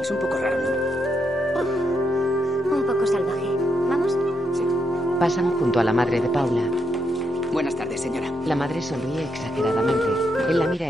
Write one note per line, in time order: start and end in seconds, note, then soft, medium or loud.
0.00 10.75 F2 medium
0.00 10.75 C3 medium
0.00 1.07 C5 medium
1.05 1.63 D5 medium
1.62 1.67 F4 medium
1.62 1.78 G4 medium
1.76 1.97 F4 medium
1.95 2.63 G4 medium
2.64 3.56 G4 medium
3.58 4.06 F4 medium
4.04 4.47 G4 medium
4.46 7.73 F4 medium
9.56 10.37 A4 medium
10.35 10.55 C5 medium
10.53 10.67 A4 medium
10.65 10.75 C5 medium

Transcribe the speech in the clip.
Es un poco raro, ¿no? Uf, un poco salvaje. ¿Vamos? Sí. Pasan junto a la madre de Paula. Buenas tardes, señora. La madre sonríe exageradamente. Él la mira